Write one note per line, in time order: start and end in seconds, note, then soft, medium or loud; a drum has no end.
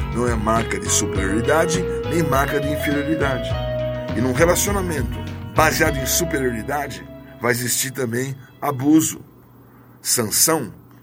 0.00 0.21 C#2 medium
0.00 0.41 F#3 medium
0.00 0.42 A#3 medium
0.00 0.41 E4 medium
0.00 0.40 G#4 medium
0.00 0.58 A#4 medium
0.00 0.24 G#5 medium
0.00 0.24 E6 medium
0.12 closed hi-hat soft
0.28 0.75 C#2 medium
0.28 kick medium
0.28 closed hi-hat medium
0.41 0.85 A#3 soft
0.41 0.86 E4 soft
0.41 0.86 G#4 soft
0.56 1.17 G#4 medium
0.56 snare loud
0.56 closed hi-hat medium
0.85 1.09 F#1 medium
0.85 1.15 F#3 medium
0.85 1.16 A#3 medium
0.85 1.15 E4 medium
0.85 1.15 G#4 medium
0.85 1.00 E5 medium
0.85 1.00 C#6 medium
0.85 closed hi-hat medium
1.15 1.62 E1 medium
1.15 1.42 E3 medium
1.15 1.43 B3 medium
1.15 1.43 C#4 medium
1.15 1.43 G#4 medium
1.15 1.47 A#4 medium
1.15 1.30 E5 medium
1.15 1.30 C#6 medium
1.15 kick loud
1.15 closed hi-hat medium
1.43 2.01 E3 medium
1.43 2.03 B3 medium
1.43 2.03 C#4 medium
1.43 2.03 G#4 medium
1.43 closed hi-hat medium
1.48 2.01 A#4 medium
1.60 1.74 G#5 medium
1.60 1.74 E6 medium
1.74 1.98 B1 medium
1.74 snare loud
1.74 closed hi-hat medium
2.02 2.39 G#1 medium
2.02 2.31 E3 medium
2.02 2.32 B3 medium
2.02 2.33 C#4 medium
2.02 2.34 G#4 medium
2.02 2.35 B4 medium
2.02 2.59 G#5 soft
2.02 2.59 E6 medium
2.02 closed hi-hat medium
2.32 2.77 E3 soft
2.32 2.77 B3 medium
2.32 2.76 C#4 medium
2.32 2.74 G#4 medium
2.32 2.49 C#5 medium
2.32 kick medium
2.32 closed hi-hat medium
2.47 2.79 D#5 medium
2.47 closed hi-hat medium
2.62 3.10 E1 medium
2.62 closed hi-hat medium
2.76 3.19 B3 soft
2.76 3.20 C#4 soft
2.76 3.20 G#4 soft
2.80 2.94 E5 medium
2.91 snare loud
2.91 closed hi-hat loud
2.96 3.21 C#5 medium
3.20 3.45 A#1 medium
3.20 3.50 E3 medium
3.20 3.49 B3 medium
3.20 3.50 C#4 medium
3.20 3.51 G#4 medium
3.20 kick medium
3.20 closed hi-hat medium
3.25 3.51 E5 medium
3.49 3.98 B1 medium
3.49 3.78 B2 medium
3.49 3.78 A#3 medium
3.49 3.79 D#4 medium
3.49 3.79 F#4 medium
3.49 3.65 F#5 medium
3.49 3.64 D#6 medium
3.49 kick loud
3.49 closed hi-hat medium
3.54 5.25 D#5 medium
3.79 4.37 B2 medium
3.79 4.38 A#3 medium
3.79 4.39 D#4 medium
3.79 4.39 F#4 medium
3.79 closed hi-hat medium
3.95 4.10 A#5 soft
3.95 4.09 F#6 medium
3.95 closed hi-hat soft
4.08 4.34 F#1 medium
4.08 snare loud
4.08 closed hi-hat medium
4.38 4.63 E1 medium
4.38 4.66 B2 medium
4.38 4.67 A#3 medium
4.38 4.67 D#4 medium
4.38 4.69 F#4 medium
4.38 4.96 A#5 medium
4.38 4.95 F#6 medium
4.38 kick medium
4.38 closed hi-hat medium
4.67 4.92 F#1 medium
4.67 5.12 B2 medium
4.67 5.12 A#3 medium
4.67 5.12 D#4 medium
4.67 5.11 F#4 medium
4.67 kick medium
4.67 closed hi-hat medium
4.97 5.45 F#1 medium
4.97 kick medium
4.97 closed hi-hat medium
5.12 5.54 A#3 soft
5.12 5.55 D#4 soft
5.12 5.55 F#4 medium
5.27 snare soft
5.27 closed hi-hat medium
5.42 high tom soft
5.54 5.80 B1 medium
5.54 5.78 B2 medium
5.54 5.85 A#3 medium
5.54 5.86 D#4 medium
5.54 5.86 F#4 medium
5.54 5.71 F#5 medium
5.54 5.71 D#6 medium
5.54 closed hi-hat medium
5.54 mid tom medium
5.71 floor tom medium
5.79 9.29 C#3 medium
5.85 8.88 C#2 medium
5.85 9.37 B3 medium
5.85 7.58 E5 medium
5.85 8.91 E5 medium
5.85 kick medium
5.85 floor tom medium
5.85 crash medium
5.94 9.44 E4 medium
6.00 9.50 G#4 medium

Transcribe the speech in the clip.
não é marca de superioridade nem marca de inferioridade. E num relacionamento baseado em superioridade, vai existir também abuso. Sansão,